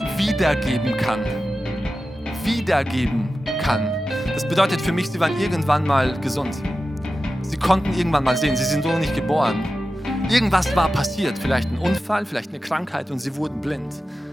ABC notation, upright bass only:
X:1
M:4/4
L:1/8
Q:"Swing" 1/4=100
K:F
V:1 name="Upright bass" clef=bass
C,,2 A,,,2 B,,,2 D,,2 | F,,2 C, z G,,2 B,,2 | A,,2 G,,2 _E,,2 D,,2 | C,,2 B,,, z A,,,2 B,,,2 |
G,,,2 C,,2 D,,2 E,,2 |]